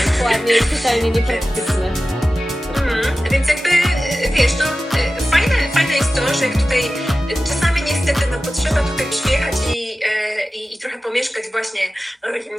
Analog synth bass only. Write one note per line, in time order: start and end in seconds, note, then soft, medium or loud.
0.06 0.17 D#2 loud
0.60 0.71 D#1 loud
0.88 0.98 C#2 loud
1.01 1.11 D#2 medium
1.42 1.52 D#1 loud
1.82 2.11 D#1 medium
2.09 2.20 B2 medium
2.23 2.33 D#2 loud
2.63 2.74 D#1 soft
2.77 2.87 D#1 loud
3.04 3.14 C#2 loud
3.17 3.27 D#2 medium
4.25 4.35 D#1 medium
4.39 4.49 C#2 loud
4.93 5.03 C#3 loud
5.20 5.30 B1 loud
5.33 5.44 C#2 medium
5.74 5.84 C#3 loud
6.14 6.42 C#3 medium
6.41 6.52 G#2 medium
6.55 6.65 C#2 loud
6.95 7.06 C#3 soft
7.08 7.19 C#3 loud
7.35 7.46 B1 loud
7.49 7.60 C#2 medium
7.90 8.05 F#2 medium
8.03 8.14 C#2 medium
8.30 8.41 C#3 medium
8.57 8.68 B1 medium
8.71 8.81 D#2 loud
9.25 9.36 D#1 loud
9.52 9.63 C#2 loud
9.66 9.73 D#2 loud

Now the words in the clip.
Dokładnie i totalnie niepraktyczne. Więc... Mm, więc jakby, wiesz, no fajne, fajne jest to, że jak tutaj czasami niestety no, potrzeba tutaj przyjechać i, e, i, i, trochę pomieszkać właśnie na takim